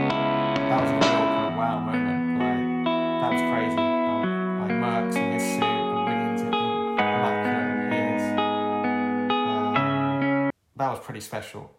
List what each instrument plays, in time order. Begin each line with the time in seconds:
Already playing: fingered electric bass C#2, clean electric guitar C#3 B3 C#4, pedal steel guitar B3 G#4 C#5 E5
0.10 clean electric guitar E4, kick
0.56 clean electric guitar C#4, kick
0.78 mid tom
1.01 clean electric guitar E4, snare
1.48 clean electric guitar E2
1.94 clean electric guitar B3
2.40 clean electric guitar F#4
2.86 clean electric guitar E4
3.32 clean electric guitar B3
3.78 clean electric guitar E4
4.23 clean electric guitar F#3
4.70 clean electric guitar A#3
5.16 clean electric guitar C#4
5.62 clean electric guitar G#4
6.07 clean electric guitar A#3
6.53 clean electric guitar G#4
6.98 clean electric guitar G#2, pedal steel guitar G#3 D#4 B4 F#5
7.45 clean electric guitar B3
7.91 clean electric guitar D#4
8.38 clean electric guitar G#4
8.84 clean electric guitar B3
9.30 clean electric guitar G#4
9.75 pedal steel guitar C#3 C#4 E5, clean electric guitar C#3
10.22 clean electric guitar C#4